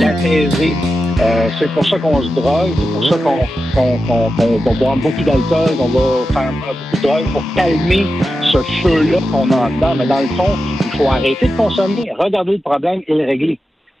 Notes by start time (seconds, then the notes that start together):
Already playing: F2 F3 C4 F4 A4 F5
0.18 F3, open hi-hat, tambourine
0.36 D2
0.51 C4, snare, open hi-hat, tambourine
0.83 F2 F3, open hi-hat, tambourine
1.17 E2 E3, kick, crash
1.48 B3
1.80 E3, snare, open hi-hat
2.13 E2 B3, kick
2.44 E2 D4, open hi-hat
2.77 G#2 G#4, kick
3.08 E3 D4, snare, open hi-hat
3.42 G#4, kick
3.57 E2
3.74 A1 A2, kick, open hi-hat
4.05 E3
4.37 A1 A3, snare, open hi-hat
4.53 A1
4.70 A1 C4, kick
5.02 E4, open hi-hat
5.18 C2
5.33 A1 B4, kick
5.65 E4, snare, open hi-hat
5.81 A1
5.98 B4, kick
6.29 D2 D3, kick, open hi-hat
6.63 A3
6.93 A3, snare, open hi-hat
7.25 D2 C4, kick
7.56 D2 F4, open hi-hat
7.90 F2 C5, kick
8.20 D3 F4, snare, open hi-hat
8.54 C5, kick
8.69 A1
8.84 D3, kick, open hi-hat
9.18 A3
9.50 C3 A3, snare, open hi-hat
9.65 D2
9.82 C3 C4, kick
10.13 F4, open hi-hat
10.30 F2
10.44 D2 C5, kick
10.77 F4, snare, open hi-hat
10.94 D2
11.10 C5, kick
11.43 E2 E3, kick, open hi-hat
11.75 B3